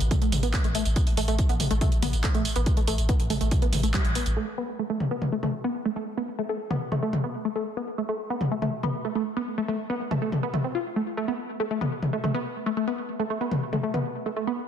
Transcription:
0.00 A1, closed hi-hat, tambourine
0.11 A3, kick, closed hi-hat, mid tom, tambourine
0.22 A3, closed hi-hat, tambourine
0.32 A1, open hi-hat, mid tom, tambourine
0.43 A1 B3, closed hi-hat, tambourine
0.54 kick, clap, open hi-hat, tambourine
0.64 A1 A3, closed hi-hat, tambourine
0.75 A3, open hi-hat, tambourine
0.85 A1, closed hi-hat, tambourine
0.96 B3, kick, closed hi-hat, tambourine
1.07 open hi-hat, tambourine
1.17 A1 A3, open hi-hat, tambourine
1.28 A1 A3, closed hi-hat, tambourine
1.39 kick, closed hi-hat, tambourine
1.49 A1 B3, closed hi-hat, tambourine
1.60 open hi-hat, mid tom, tambourine
1.71 A1 A3, closed hi-hat, tambourine
1.81 A3, kick, closed hi-hat, mid tom, tambourine
1.92 closed hi-hat, tambourine
2.02 A1 B3, open hi-hat, mid tom, tambourine
2.13 A1, closed hi-hat, tambourine
2.24 A3, kick, clap, closed hi-hat, tambourine
2.34 A1 A3, closed hi-hat, tambourine
2.45 open hi-hat, tambourine
2.56 A1 B3, closed hi-hat, tambourine
2.66 kick, closed hi-hat, tambourine
2.77 A3, closed hi-hat, tambourine
2.87 A1 A3, open hi-hat, tambourine
2.98 A1, closed hi-hat, tambourine
3.09 B3, kick, closed hi-hat, tambourine
3.20 A1, closed hi-hat, tambourine
3.30 A3, open hi-hat, mid tom, tambourine
3.41 A1 A3, closed hi-hat, tambourine
3.51 kick, closed hi-hat, mid tom, tambourine
3.62 B3, closed hi-hat, tambourine
3.73 A1, open hi-hat, mid tom, tambourine
3.83 A1 A3, closed hi-hat, tambourine
3.94 G3, kick, clap, open hi-hat, tambourine
4.05 A1, closed hi-hat, tambourine
4.15 B3, open hi-hat, tambourine
4.26 A1, closed hi-hat, tambourine
4.37 A3
4.58 B3
4.79 A3
4.90 A3
5.00 mid tom
5.11 B3
5.22 mid tom
5.32 A3
5.43 A3, mid tom
5.64 B3
5.85 A3
5.96 A3
6.17 B3
6.39 A3
6.49 A3
6.70 B3, mid tom
6.92 A3, mid tom
7.03 A3
7.13 mid tom
7.24 B3
7.45 A3
7.56 A3
7.77 B3
7.98 A3
8.09 A3
8.30 B3
8.41 mid tom
8.51 A3
8.62 A3, mid tom
8.83 B3, mid tom
9.05 A3
9.15 A3
9.37 B3
9.58 A3
9.68 A3
9.90 B3
10.11 A3, mid tom
10.22 A3
10.32 mid tom
10.43 B3
10.54 A3, mid tom
10.64 C4
10.75 F4
10.96 A3
11.17 A3
11.28 B3
11.60 A3
11.71 A3
11.81 B3, mid tom
12.02 mid tom
12.13 A3
12.24 A3, mid tom
12.34 B3
12.66 A3
12.77 A3
12.87 B3
13.19 A3
13.30 A3
13.41 B3
13.51 mid tom
13.73 A3, mid tom
13.83 A3
13.94 B3, mid tom
14.26 A3
14.36 A3
14.47 B3

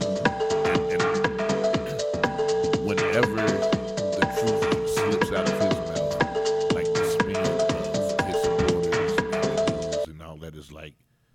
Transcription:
0.00 D1 D5, mid tom, high conga, shaker
0.15 djembe tone, shaker
0.25 G5, kick, cross-stick, shaker
0.40 A4, shaker
0.50 G1 A4, djembe tone, shaker
0.65 B1, djembe slap, shaker
0.75 G1 A4, kick, shaker
0.90 shaker
1.00 mid tom, djembe slap, shaker
1.14 high conga, shaker
1.24 kick, cross-stick, high conga, djembe tone, shaker
1.38 E5, djembe slap, high conga, shaker
1.49 B4, djembe tone, high conga, djembe bass, low conga, shaker
1.64 E5, shaker
1.73 kick, djembe tone, shaker
1.89 shaker
1.99 D5, shaker
2.13 G1, djembe tone, djembe bass, shaker
2.24 G5, kick, cross-stick, low conga, shaker
2.38 A4, shaker
2.48 B1 A4, shaker
2.63 G1, shaker
2.73 G1 A4, kick, shaker
2.88 shaker
2.97 mid tom, djembe slap, shaker
3.13 shaker
3.23 kick, cross-stick, high conga, shaker
3.37 E5, djembe slap, high conga, shaker
3.47 B4, high conga, low conga, djembe bass, shaker
3.62 E5, shaker
3.72 kick, djembe tone, high conga, shaker
3.88 shaker
3.97 D1 D5, mid tom, high conga, shaker
4.12 djembe tone, shaker
4.22 G5, kick, cross-stick, shaker
4.36 A4, shaker
4.46 G1 A4, djembe tone, shaker
4.62 B1, djembe slap, shaker
4.71 G1 A4, kick, shaker
4.87 shaker
4.97 mid tom, djembe slap, shaker
5.11 high conga, shaker
5.21 kick, cross-stick, djembe tone, high conga, shaker
5.36 E5, djembe slap, high conga, shaker
5.46 B4, djembe slap, djembe tone, high conga, djembe bass, low conga, shaker
5.60 E5, shaker
5.71 kick, djembe tone, shaker
5.86 shaker
5.95 G1 D5, shaker
6.11 djembe tone, djembe bass, shaker
6.20 G5, kick, cross-stick, low conga, shaker
6.35 A4, djembe tone, shaker
6.45 A4, shaker
6.60 shaker
6.70 A1 A4, kick, closed hi-hat, shaker
6.85 closed hi-hat, shaker
6.95 mid tom, djembe slap, shaker
7.10 shaker
7.19 kick, cross-stick, closed hi-hat, high conga, shaker
7.34 E5, closed hi-hat, djembe slap, high conga, shaker
7.44 C5, high conga, low conga, djembe bass, shaker
7.59 E5, closed hi-hat, shaker
7.69 C5, kick, closed hi-hat, high conga, djembe tone, shaker
7.84 closed hi-hat, shaker
7.94 E1 D5, mid tom, high conga, shaker
8.09 closed hi-hat, djembe tone, shaker
8.19 G5, kick, cross-stick, closed hi-hat, shaker
8.34 A4, closed hi-hat, shaker
8.43 A1 A4, djembe tone, shaker
8.58 C2, djembe slap, shaker
8.68 A1 A4, kick, closed hi-hat, shaker
8.83 closed hi-hat, shaker
8.92 mid tom, djembe slap, shaker
9.08 high conga, shaker
9.18 kick, cross-stick, closed hi-hat, djembe tone, high conga, shaker
9.32 E5, closed hi-hat, djembe slap, high conga, shaker
9.42 C5, djembe tone, high conga, djembe bass, low conga, shaker
9.57 E5, closed hi-hat, shaker
9.67 C5, kick, closed hi-hat, djembe tone, shaker
9.82 closed hi-hat, shaker
9.92 D5, shaker

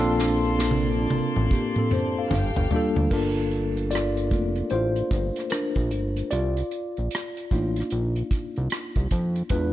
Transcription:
Already playing: A#1 A#3 C4 F4 A4 D5 A5 C6
0.00 D4
0.19 snare
0.59 snare
0.71 high tom
1.10 A1, high tom
1.36 A1, mid tom
1.51 A#3 G4, kick
1.76 C4 A4, mid tom
1.91 C5, mid tom
2.19 A4 F5
2.30 G1 G4 F5 G5, mid tom
2.56 G1, floor tom
2.71 G3 A#3 D4 F4, floor tom
2.76 A4
2.96 D2, floor tom
3.11 G1 A#3 D4 F4 A4 A#4, kick, crash
3.37 closed hi-hat
3.51 closed hi-hat
3.77 closed hi-hat
3.91 F4 D5, closed hi-hat
3.95 cross-stick
4.17 closed hi-hat
4.31 F1 A3 A#3 F4, kick, closed hi-hat
4.56 closed hi-hat
4.70 A1 F4 C5, closed hi-hat
4.96 closed hi-hat
5.11 G1, kick, closed hi-hat
5.36 cross-stick, closed hi-hat
5.50 D4 A#4, cross-stick, closed hi-hat
5.75 A#1, kick, closed hi-hat
5.91 G1, closed hi-hat
6.16 closed hi-hat
6.31 C2 F4 D5, closed hi-hat
6.57 closed hi-hat
6.71 closed hi-hat
6.97 A#1, closed hi-hat
7.11 closed hi-hat
7.15 cross-stick
7.37 closed hi-hat
7.51 A1 A#3 D4 D#4 F4, kick, closed hi-hat
7.76 closed hi-hat
7.80 cross-stick
7.90 A#1, closed hi-hat
8.16 closed hi-hat
8.31 kick, closed hi-hat
8.56 C2, closed hi-hat
8.70 cross-stick, closed hi-hat
8.95 C2, kick, closed hi-hat
9.11 F2, kick, closed hi-hat
9.36 closed hi-hat
9.49 E2 G#3 D4 F4 B4, kick, closed hi-hat

